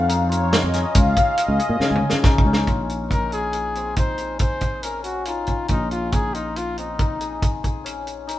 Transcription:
Already playing: fretless electric bass F2, hammered dulcimer C#4 F4
0.09 hammered dulcimer D#4, closed hi-hat
0.29 hammered dulcimer F4, analog synth pad C#5, closed hi-hat
0.53 analog synth pad D#5, snare, closed hi-hat
0.63 fretless electric bass F2
0.73 hammered dulcimer C#4, snare, closed hi-hat
0.95 fretless electric bass C#2, hammered dulcimer F4, analog synth pad F5, kick, closed hi-hat
1.17 hammered dulcimer G#4, kick, closed hi-hat
1.37 analog synth pad D#5, closed hi-hat
1.48 fretless electric bass C#2
1.59 hammered dulcimer G#4, closed hi-hat
1.69 fretless electric bass A#2
1.80 fretless electric bass C#3, hammered dulcimer C#4, analog synth pad G#5, snare
1.91 fretless electric bass C#2
1.96 high tom
2.10 fretless electric bass C#3, snare
2.24 hammered dulcimer D#4, kick, snare
2.38 kick
2.45 fretless electric bass C#2, hammered dulcimer C#4
2.53 snare
2.67 fretless electric bass A#1, hammered dulcimer F4, kick, closed hi-hat
2.89 closed hi-hat
3.11 hammered dulcimer D#4, trumpet A#4, kick, closed hi-hat
3.32 hammered dulcimer F4, trumpet G#4, closed hi-hat
3.53 closed hi-hat
3.75 hammered dulcimer C4, closed hi-hat
3.96 hammered dulcimer D#4, trumpet C5, kick, closed hi-hat
4.18 hammered dulcimer G#4, closed hi-hat
4.39 trumpet C5, kick, closed hi-hat
4.61 hammered dulcimer G#4, kick, closed hi-hat
4.83 hammered dulcimer C#4, trumpet A#4, closed hi-hat
5.04 trumpet F#4, closed hi-hat
5.25 hammered dulcimer D#4, trumpet F4, closed hi-hat
5.47 hammered dulcimer C#4, kick, closed hi-hat
5.68 fretless electric bass A#1, trumpet D#4, hammered dulcimer F4, kick, closed hi-hat
5.91 trumpet F4, closed hi-hat
6.12 hammered dulcimer D#4, trumpet G#4, kick, closed hi-hat
6.34 trumpet D#4, hammered dulcimer F4, closed hi-hat
6.56 trumpet F4, closed hi-hat
6.77 hammered dulcimer C4, trumpet D#4, closed hi-hat
6.99 hammered dulcimer D#4, kick, closed hi-hat
7.20 hammered dulcimer G#4, closed hi-hat
7.42 kick, closed hi-hat
7.63 hammered dulcimer G#4, kick, closed hi-hat
7.84 hammered dulcimer C#4, closed hi-hat
8.07 closed hi-hat
8.27 hammered dulcimer D#4, closed hi-hat

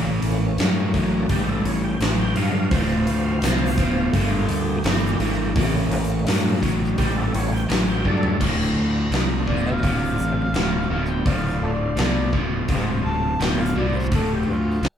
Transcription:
Already playing: fingered electric bass A1, overdriven electric guitar A2 E3
0.22 fingered electric bass A1, tonewheel organ A3 A#3 C#4, open hi-hat
0.58 fingered electric bass G2, overdriven electric guitar A2 F#3, snare, open hi-hat
0.94 fingered electric bass A1, overdriven electric guitar A2 F#3, kick, open hi-hat
1.26 fingered electric bass A1, overdriven electric guitar A2 G3, tonewheel organ F#4 G4, kick, open hi-hat
1.49 tonewheel organ A4
1.64 fingered electric bass A1, tonewheel organ C#5, open hi-hat
1.84 tonewheel organ G5
2.00 fingered electric bass A1, overdriven electric guitar A2 F#3, snare, open hi-hat
2.19 tonewheel organ G5
2.35 fingered electric bass G2, overdriven electric guitar A2 F#3, tonewheel organ F5, open hi-hat
2.70 fingered electric bass D1, overdriven electric guitar D2 A2, tonewheel organ E3 F3 C5, kick, open hi-hat
3.07 fingered electric bass D2, open hi-hat
3.42 fingered electric bass C2, overdriven electric guitar D2 B2, snare, open hi-hat
3.78 fingered electric bass D1, overdriven electric guitar D2 B2, kick, open hi-hat
4.10 fingered electric bass G1, overdriven electric guitar G2, tonewheel organ A3 A#3 G4, kick, open hi-hat
4.14 overdriven electric guitar D3
4.49 fingered electric bass D2, open hi-hat
4.84 fingered electric bass G1, overdriven electric guitar G2 E3, snare, open hi-hat
5.19 fingered electric bass G#1, overdriven electric guitar G2 E3, open hi-hat
5.54 fingered electric bass A1, overdriven electric guitar A2 E3, tonewheel organ A3 A#3 C#4, kick, open hi-hat
5.90 fingered electric bass A1, open hi-hat
6.27 fingered electric bass G2, overdriven electric guitar A2 F#3, snare, open hi-hat
6.62 fingered electric bass A1, overdriven electric guitar A2 F#3, kick, open hi-hat
6.94 tonewheel organ F#4, open hi-hat
6.98 fingered electric bass A1, overdriven electric guitar A2 G3, tonewheel organ G4, kick
7.17 tonewheel organ A4
7.35 fingered electric bass A1, tonewheel organ C#5, open hi-hat
7.52 tonewheel organ G5
7.69 fingered electric bass A1, overdriven electric guitar A2 F#3, snare, open hi-hat
7.89 tonewheel organ G5
8.04 fingered electric bass G2, overdriven electric guitar A2 F#3, tonewheel organ A4 D5, kick
8.23 floor tom
8.40 fingered electric bass D1, overdriven electric guitar D2 A2, tonewheel organ F4 F#4 A#4 C#5, kick, crash
8.64 tonewheel organ D4 F4 A4 C5
8.75 fingered electric bass D2
9.11 fingered electric bass C2, overdriven electric guitar D2 B2, snare, open hi-hat
9.47 fingered electric bass D1, overdriven electric guitar D2 B2, harmonica D5, kick
9.65 harmonica F5
9.83 fingered electric bass D1, overdriven electric guitar D2 C3, kick, open hi-hat
10.19 fingered electric bass A1
10.54 fingered electric bass D1, overdriven electric guitar D2 B2, snare, open hi-hat
10.90 fingered electric bass D1, overdriven electric guitar D2 B2
11.09 harmonica G5
11.25 fingered electric bass D1, overdriven electric guitar D2 A2, tonewheel organ F4 A4 C5 F5, harmonica C5 D5 F5, kick, open hi-hat
11.61 fingered electric bass D1, harmonica F4 A4 D5
11.96 fingered electric bass C2, overdriven electric guitar D2 B2, harmonica F4 A4 D5, snare, open hi-hat
12.33 fingered electric bass D1, overdriven electric guitar D2 B2, kick
12.68 fingered electric bass D1, overdriven electric guitar D2 C3, kick, open hi-hat
13.04 fingered electric bass D1, harmonica A5
13.40 fingered electric bass D1, overdriven electric guitar D2 B2, harmonica G5, snare, open hi-hat
13.60 harmonica F5
13.76 fingered electric bass C2, overdriven electric guitar D2 B2, harmonica D5
13.96 harmonica C5
14.10 fingered electric bass D1, overdriven electric guitar D2 A2, tonewheel organ A#4 C#5 F5 F#5, kick, open hi-hat
14.15 harmonica A4
14.33 harmonica G4, tonewheel organ A4 C5 E5 F5
14.46 fingered electric bass D2
14.52 harmonica F4
14.81 fingered electric bass C2, overdriven electric guitar D2 B2, snare, open hi-hat

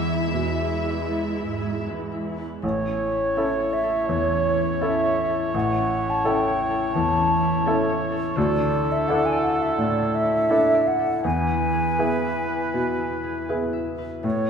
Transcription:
Already playing: cello section E2, grand piano E2, harp E3 E4, viola section G#3 E4, violin section E5
0.07 harp G#4
0.33 cello section E2, grand piano B2, harp B4
0.59 harp E5
0.84 harp B4
1.10 harp B3
1.35 harp E4
1.48 cello section G#2
1.60 harp G#4
1.86 cello section E2, harp B4
2.12 harp E5
2.38 harp B4
2.62 grand piano A1, harp A2, clarinet E4, flute C#5, cor anglais C#5
2.87 harp C#4
3.12 harp E4
3.36 grand piano C#4 E4 A4, harp A4
3.59 harp C#5
3.73 flute E5
3.83 harp A4
4.08 grand piano E2, harp E3, flute C#5
4.32 harp C#4
4.57 harp E4
4.81 grand piano C#4 E4 A4, harp A4, flute E5
5.06 harp C#5
5.30 harp A4
5.54 grand piano A1, harp A2, flute F#5
5.77 harp C#4
6.01 harp E4
6.10 flute A5
6.25 grand piano C#4 E4 A4, harp A4, flute G5
6.48 harp C#5
6.70 harp A4
6.94 grand piano E2, harp E3, flute A5
7.18 harp C#4
7.42 harp E4
7.66 grand piano C#4 E4 A4, harp A4
7.89 harp C#5
8.12 harp A4
8.35 grand piano D2, harp D3, clarinet E4, cor anglais A4, flute D5
8.60 harp D4
8.84 harp E4
8.92 flute E5
9.08 grand piano D4 E4 A4, harp A4, flute F#5
9.26 flute G#5
9.32 harp D5
9.42 flute F#5
9.55 harp A4
9.62 flute E5
9.78 grand piano A2, harp A3, flute D5
10.02 harp D4
10.15 flute E5
10.25 harp E4
10.50 grand piano D4 E4 A4, harp A4
10.74 harp D5
10.88 flute F#5
10.99 harp A4
11.23 grand piano E2, harp E3, cor anglais B4, flute G#5
11.48 harp E4
11.73 harp G#4
11.98 grand piano B3 E4 G#4, harp B4
12.24 harp E5
12.48 harp B4
12.74 grand piano B2, harp B3
12.99 harp E4
13.24 harp G#4
13.49 grand piano B3 E4 G#4, harp B4
13.73 harp E5
13.98 harp B4
14.23 harp A2, grand piano A2, clarinet E4, cor anglais C#5, flute C#5

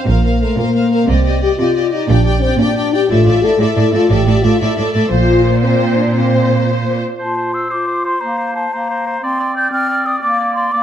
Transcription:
0.07 double bass section A#1, cello section A#2, french horn section A#3, viola section A#4, violin section C5 F5
0.24 viola section A#4, violin section C5 F5
0.41 french horn section A3, viola section A#4, violin section C5 F5
0.57 cello section A#2, french horn section A#3, viola section A#4, violin section C5 F5
0.75 viola section A#4, violin section C5 F5
0.92 viola section A#4, violin section C5 F5
1.08 double bass section C2, cello section C3, french horn section C4, viola section G4, violin section D5 D#5
1.25 viola section G4, violin section D5 D#5
1.42 viola section G4, french horn section G4, violin section D5 D#5
1.58 cello section C3, french horn section F4, viola section G4, violin section D5 D#5
1.76 viola section G4, violin section D5 D#5
1.92 french horn section D#4, viola section G4, violin section D5 D#5
2.08 double bass section A#1, cello section A#2, french horn section D4, viola section G4, violin section D5 G5
2.25 viola section G4, violin section D5 G5
2.41 french horn section C4, viola section G4, violin section D5 G5
2.59 cello section A#2, french horn section D4, viola section G4, violin section D5 G5
2.76 viola section G4, violin section D5 G5
2.93 viola section G4, french horn section G4, violin section D5 G5
3.09 double bass section A1, cello section A2, french horn section F4, viola section A4, violin section D5 E5
3.26 cello section A2, viola section A4, violin section D5 E5
3.43 cello section A2, french horn section A4, viola section A4, violin section D5 E5
3.59 cello section A2, french horn section E4, viola section A4, violin section D5 E5
3.76 cello section A2, viola section A4, violin section D5 E5
3.93 cello section A2, french horn section F4, viola section A4, violin section D5 E5
4.10 double bass section A1, cello section A2, french horn section G4, viola section A4, violin section D5 E5
4.26 cello section A2, viola section A4, violin section D5 E5
4.42 cello section A2, french horn section F4, viola section A4, violin section D5 E5
4.60 cello section A2, french horn section E4, viola section A4, violin section D5 E5
4.77 cello section A2, viola section A4, violin section D5 E5
4.93 cello section A2, viola section A4, violin section D5 E5
5.09 double bass section A#1, cello section A#2, french horn section F4, violin section C5, viola section C5
5.44 french horn section A#3
5.62 french horn section C4, violin section C5, viola section C5
5.96 french horn section D4
6.13 french horn section C4, violin section C5, viola section C5
7.19 clarinet F4, oboe C5, flute A5
7.37 oboe C5
7.53 oboe C5, flute E6
7.70 clarinet F4, oboe C5, flute D6
7.87 oboe C5
8.04 oboe C5, flute C6
8.21 clarinet A#3, oboe C5, flute A#5
8.38 oboe C5
8.55 oboe C5, flute A5
8.71 clarinet A#3, oboe C5, flute A#5
8.90 oboe C5
9.07 oboe C5
9.22 clarinet C4, oboe D5, flute C6
9.40 oboe D5
9.56 oboe D5, flute G6
9.71 clarinet C4, oboe D5, flute F6
9.89 oboe D5
10.06 oboe D5, flute D#6
10.21 clarinet A#3, oboe D5, flute D6
10.40 oboe D5
10.55 oboe D5, flute C6
10.72 clarinet A#3, oboe D5, flute D6

